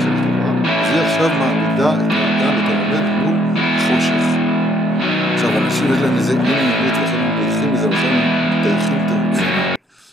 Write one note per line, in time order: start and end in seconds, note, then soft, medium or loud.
0.00 0.61 B2 medium
0.00 0.62 D#3 loud
0.00 0.62 F#3 medium
0.00 0.63 B3 loud
0.00 0.64 D#4 loud
0.64 2.08 A2 medium
0.64 2.10 E3 medium
0.64 2.09 A3 loud
0.64 2.10 C#4 loud
0.68 2.14 E4 loud
2.10 3.54 E3 loud
2.10 3.55 G#3 loud
2.10 3.59 B3 loud
2.15 3.57 E4 loud
3.56 5.00 E3 loud
3.56 5.01 G#3 loud
3.60 5.02 B3 loud
3.60 5.03 E4 loud
5.00 6.45 B2 loud
5.00 6.46 D#3 medium
5.00 6.46 F#3 loud
5.00 6.47 B3 loud
5.04 6.47 D#4 loud
6.46 7.91 A2 medium
6.46 7.91 E3 medium
6.46 7.92 A3 loud
6.46 7.92 C#4 loud
6.51 7.93 E4 loud
7.92 9.36 E3 loud
7.92 9.37 G#3 loud
7.92 9.38 B3 loud
7.96 9.38 E4 loud
9.39 9.76 F#2 loud
9.39 9.76 C#3 loud
9.39 9.76 F#3 loud
9.43 9.76 A#3 loud
9.43 9.76 C#4 loud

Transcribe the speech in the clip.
של תורה, אז היא עכשיו מעמידה את האדם, את הלומד, מול החושך. עכשיו, אנשים יש להם מזה אי נעימות, ולכן הם בורחים מזה, ולכן הם מטייחים תירוצים.